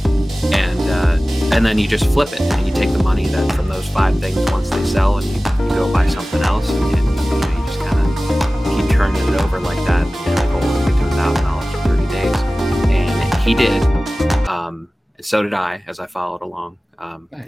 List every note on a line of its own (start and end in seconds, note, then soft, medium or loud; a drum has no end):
0.00 0.38 G1 medium
0.04 0.22 A#3 medium
0.04 0.23 D4 medium
0.04 0.23 D#4 medium
0.04 0.23 G4 medium
0.04 kick loud
0.04 tambourine soft
0.18 high conga medium
0.29 open hi-hat loud
0.29 tambourine medium
0.42 0.52 D#2 medium
0.42 0.76 A#3 medium
0.42 0.76 D4 medium
0.42 0.76 D#4 medium
0.42 0.76 C5 medium
0.42 tambourine soft
0.54 kick medium
0.54 clap loud
0.54 tambourine soft
0.68 0.99 A#1 medium
0.78 1.38 A#3 medium
0.78 1.38 D4 medium
0.78 1.38 D#4 medium
0.78 1.39 G4 medium
0.78 open hi-hat medium
0.78 tambourine medium
0.92 tambourine soft
0.92 low conga medium
1.03 1.61 C2 medium
1.03 kick loud
1.03 tambourine soft
1.28 open hi-hat loud
1.28 tambourine medium
1.41 1.57 A#3 medium
1.41 1.58 D4 medium
1.41 1.58 D#4 medium
1.41 1.58 G4 medium
1.41 tambourine soft
1.41 low conga medium
1.53 kick medium
1.53 clap loud
1.53 tambourine soft
1.53 high conga medium
1.66 1.98 G1 medium
1.77 open hi-hat medium
1.77 tambourine medium
1.77 low conga medium
1.91 tambourine soft
2.01 2.12 D2 medium
2.01 2.19 C4 medium
2.01 2.19 D4 medium
2.01 2.19 F4 medium
2.01 2.20 G#4 medium
2.01 kick loud
2.01 tambourine soft
2.15 high conga medium
2.26 open hi-hat loud
2.26 tambourine medium
2.39 2.48 F2 medium
2.39 2.73 C4 medium
2.39 2.73 D4 medium
2.39 2.73 F4 medium
2.39 2.73 D5 medium
2.39 tambourine medium
2.51 kick loud
2.51 clap loud
2.51 tambourine soft
2.64 3.08 C2 medium
2.74 3.34 C4 medium
2.74 3.35 D4 medium
2.74 3.35 F4 medium
2.74 3.35 G#4 medium
2.74 open hi-hat medium
2.74 tambourine medium
2.74 high conga medium
2.89 tambourine medium
2.89 low conga medium
2.99 kick loud
2.99 tambourine soft
3.13 3.70 D2 medium
3.13 low conga medium
3.24 open hi-hat medium
3.24 tambourine medium
3.24 low conga medium
3.37 3.54 C4 medium
3.37 3.54 D4 medium
3.37 3.54 F4 medium
3.37 3.54 G#4 medium
3.37 tambourine soft
3.49 kick medium
3.49 clap loud
3.49 tambourine soft
3.49 high conga medium
3.73 4.31 G1 medium
3.73 open hi-hat medium
3.73 tambourine medium
3.87 tambourine medium
3.98 4.16 A#3 medium
3.98 4.16 D4 medium
3.98 4.16 F4 medium
3.98 4.16 G4 medium
3.98 kick loud
3.98 tambourine soft
4.13 high conga medium
4.23 open hi-hat loud
4.23 tambourine medium
4.36 4.45 A#1 medium
4.36 4.69 A#3 medium
4.36 4.69 D4 medium
4.36 4.70 F4 medium
4.36 4.70 C5 medium
4.36 tambourine medium
4.48 kick medium
4.48 clap loud
4.48 tambourine soft
4.61 4.93 F1 medium
4.71 5.31 A#3 medium
4.71 5.31 D4 medium
4.71 5.32 F4 medium
4.71 5.32 G4 medium
4.71 clap medium
4.71 open hi-hat medium
4.71 tambourine medium
4.85 tambourine medium
4.85 low conga medium
4.96 5.46 G1 medium
4.96 kick loud
4.96 tambourine soft
5.21 open hi-hat medium
5.21 tambourine loud
5.34 tambourine medium
5.34 low conga medium
5.46 5.91 G1 medium
5.46 kick medium
5.46 clap loud
5.46 tambourine soft
5.46 high conga medium
5.59 5.68 A#3 medium
5.59 5.68 D4 medium
5.59 5.68 F4 medium
5.59 5.68 A#4 medium
5.69 5.92 A#3 medium
5.69 5.92 D4 medium
5.69 5.92 F4 medium
5.69 5.93 A#4 medium
5.69 open hi-hat medium
5.69 tambourine medium
5.69 low conga medium
5.83 tambourine medium
5.94 6.05 C2 medium
5.94 6.12 A#3 medium
5.94 6.03 A#3 loud
5.94 6.13 D4 medium
5.94 6.13 D#4 medium
5.94 6.13 G4 medium
5.94 9.85 A#4 medium
5.94 11.81 C6 medium
5.94 7.90 D6 medium
5.94 kick loud
5.94 crash medium
5.94 tambourine soft
6.08 6.13 C4 medium
6.08 high conga medium
6.19 6.28 D4 medium
6.19 open hi-hat loud
6.19 tambourine medium
6.32 6.42 D#2 medium
6.32 6.66 A#3 medium
6.32 6.66 D4 medium
6.32 6.44 D#4 medium
6.32 6.66 D#4 medium
6.32 6.66 C5 medium
6.32 tambourine medium
6.44 6.49 G4 medium
6.44 kick loud
6.44 clap loud
6.44 tambourine soft
6.58 7.02 A#1 medium
6.58 6.68 A#3 medium
6.68 7.28 A#3 medium
6.68 6.82 C4 medium
6.68 7.28 D4 medium
6.68 7.28 D#4 medium
6.68 7.29 G4 medium
6.68 open hi-hat medium
6.68 tambourine medium
6.82 6.86 D#4 medium
6.82 tambourine soft
6.82 low conga medium
6.93 7.02 A#3 loud
6.93 kick loud
6.93 tambourine soft
7.06 7.63 C2 medium
7.06 7.11 C4 medium
7.06 low conga medium
7.17 7.26 D4 medium
7.17 open hi-hat medium
7.17 tambourine loud
7.17 low conga medium
7.31 7.48 A#3 medium
7.31 7.48 D4 medium
7.31 7.42 D#4 medium
7.31 7.48 D#4 medium
7.31 7.48 G4 medium
7.31 tambourine soft
7.43 7.48 G4 medium
7.43 kick loud
7.43 clap loud
7.43 tambourine soft
7.43 high conga medium
7.56 7.67 A#3 medium
7.67 8.25 G1 medium
7.67 7.80 C4 medium
7.67 open hi-hat medium
7.67 tambourine medium
7.80 7.85 D#4 medium
7.80 tambourine soft
7.91 8.09 A#3 medium
7.91 8.00 A#3 loud
7.91 8.09 D4 medium
7.91 8.10 D#4 medium
7.91 8.10 G4 medium
7.91 9.86 D#6 medium
7.91 kick loud
7.91 tambourine soft
8.05 8.09 C4 medium
8.05 high conga medium
8.16 8.25 D4 medium
8.16 open hi-hat loud
8.16 tambourine medium
8.29 8.38 D#2 medium
8.29 8.63 A#3 medium
8.29 8.63 D4 medium
8.29 8.40 D#4 medium
8.29 8.63 D#4 medium
8.29 8.63 C5 medium
8.29 tambourine medium
8.41 8.46 G4 medium
8.41 kick loud
8.41 clap loud
8.41 tambourine soft
8.54 8.86 A#1 medium
8.54 8.65 A#3 medium
8.65 9.24 A#3 medium
8.65 8.78 C4 medium
8.65 9.25 D4 medium
8.65 9.25 D#4 medium
8.65 9.25 G4 medium
8.65 open hi-hat medium
8.65 tambourine medium
8.65 high conga medium
8.79 8.83 D#4 medium
8.79 tambourine medium
8.79 low conga medium
8.90 9.48 C2 medium
8.90 8.99 A#3 medium
8.90 kick loud
8.90 tambourine soft
9.03 9.08 C4 medium
9.14 9.23 D4 medium
9.14 open hi-hat loud
9.14 tambourine medium
9.28 9.44 A#3 medium
9.28 9.44 D4 medium
9.28 9.39 D#4 medium
9.28 9.45 D#4 medium
9.28 9.45 G4 medium
9.28 tambourine soft
9.28 low conga medium
9.39 9.45 G4 medium
9.39 kick loud
9.39 clap loud
9.39 tambourine soft
9.39 high conga loud
9.53 9.84 G1 medium
9.53 9.64 A#3 medium
9.63 9.77 C4 medium
9.63 open hi-hat medium
9.63 tambourine medium
9.63 low conga medium
9.77 9.82 D#4 medium
9.77 tambourine soft
9.88 9.99 D2 medium
9.88 10.06 C4 medium
9.88 9.97 C4 loud
9.88 10.06 D4 medium
9.88 10.06 F4 medium
9.88 11.83 G#4 medium
9.88 10.06 G#4 medium
9.88 13.78 F5 medium
9.88 14.47 D6 medium
9.88 kick loud
9.88 tambourine soft
10.01 10.06 D4 medium
10.01 high conga medium
10.13 10.22 F4 medium
10.13 open hi-hat loud
10.13 tambourine medium
10.26 10.35 F2 loud
10.26 10.59 C4 medium
10.26 10.60 D4 medium
10.26 10.60 F4 medium
10.26 10.37 G#4 medium
10.26 10.60 D5 medium
10.26 tambourine soft
10.37 10.43 C5 medium
10.37 kick loud
10.37 clap loud
10.37 tambourine soft
10.51 10.95 C2 medium
10.51 10.62 C4 medium
10.61 11.21 C4 medium
10.61 10.75 D4 medium
10.61 11.22 D4 medium
10.61 11.22 F4 medium
10.61 11.22 G#4 medium
10.61 open hi-hat loud
10.61 tambourine medium
10.61 high conga medium
10.75 10.80 G#4 medium
10.75 tambourine soft
10.75 low conga medium
10.87 10.95 C4 loud
10.87 kick loud
10.87 tambourine soft
11.00 11.57 D2 medium
11.00 11.04 D4 medium
11.00 low conga medium
11.11 11.20 F4 medium
11.11 open hi-hat medium
11.11 tambourine medium
11.11 low conga medium
11.24 11.41 C4 medium
11.24 11.41 D4 medium
11.24 11.41 F4 medium
11.24 11.36 G#4 medium
11.24 11.42 G#4 medium
11.24 tambourine medium
11.36 11.41 C5 medium
11.36 kick loud
11.36 clap loud
11.36 tambourine soft
11.36 high conga loud
11.49 11.60 C4 medium
11.61 12.18 G1 medium
11.61 11.73 D4 medium
11.61 open hi-hat medium
11.61 tambourine medium
11.74 11.78 G#4 medium
11.74 tambourine soft
11.85 12.03 A#3 medium
11.85 11.94 A#3 loud
11.85 12.03 D4 medium
11.85 12.03 F4 medium
11.85 13.80 G4 medium
11.85 12.03 G4 medium
11.85 14.47 A#5 medium
11.85 kick loud
11.85 tambourine soft
11.98 12.03 D4 medium
11.98 high conga medium
12.10 12.18 F4 medium
12.10 open hi-hat loud
12.10 tambourine medium
12.23 12.32 A#1 loud
12.23 12.56 A#3 medium
12.23 12.56 D4 medium
12.23 12.57 F4 medium
12.23 12.34 G4 medium
12.23 12.57 C5 medium
12.23 tambourine soft
12.34 12.40 A#4 medium
12.34 kick loud
12.34 clap loud
12.48 12.80 F1 medium
12.48 12.58 A#3 medium
12.58 13.18 A#3 medium
12.58 12.72 D4 medium
12.58 13.18 D4 medium
12.58 13.19 F4 medium
12.58 13.19 G4 medium
12.58 open hi-hat medium
12.58 tambourine medium
12.72 12.77 G4 medium
12.72 tambourine medium
12.72 low conga medium
12.84 13.32 G1 medium
12.84 12.92 A#3 loud
12.84 kick loud
12.84 tambourine soft
12.97 13.01 D4 medium
13.07 13.17 A#3 loud
13.07 open hi-hat medium
13.07 tambourine medium
13.21 13.32 A#4 medium
13.21 tambourine soft
13.21 low conga medium
13.33 13.78 G1 medium
13.33 13.41 F4 medium
13.33 kick loud
13.33 clap loud
13.33 tambourine soft
13.33 high conga loud
13.46 13.55 A#3 medium
13.46 13.55 D4 medium
13.46 13.55 F4 medium
13.46 13.50 A#4 medium
13.46 13.55 A#4 loud
13.57 13.79 A#3 medium
13.57 13.79 D4 medium
13.57 13.79 F4 medium
13.57 13.70 A#4 medium
13.57 13.80 A#4 medium
13.57 open hi-hat medium
13.57 tambourine medium
13.57 low conga medium
13.70 13.78 G4 medium
13.70 tambourine soft
13.82 13.92 C2 loud
13.82 13.99 A#3 medium
13.82 13.90 A#3 loud
13.82 14.00 D4 medium
13.82 14.00 D#4 medium
13.82 14.00 G4 loud
13.82 14.47 C5 medium
13.82 kick loud
13.82 closed hi-hat medium
13.82 tambourine soft
13.82 shaker medium
13.95 13.99 C4 medium
13.95 high conga medium
14.06 14.15 D4 medium
14.06 open hi-hat loud
14.06 tambourine medium
14.06 shaker medium
14.19 14.29 D#2 medium
14.19 14.47 A#3 medium
14.19 14.47 D4 medium
14.19 14.31 D#4 medium
14.19 14.47 D#4 medium
14.19 14.47 C5 medium
14.19 closed hi-hat medium
14.19 tambourine soft
14.19 shaker soft
14.31 14.36 G4 medium
14.31 kick loud
14.31 clap loud
14.31 closed hi-hat medium
14.31 shaker medium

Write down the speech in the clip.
And uh, and then you just flip it and you take the money that from those five things once they sell and you you go buy something else and, and you you know you just kind of keep turning it over like that and, and the goal was to get to a thousand dollars in 30 days and he did um, and so did i as i followed along um, nice.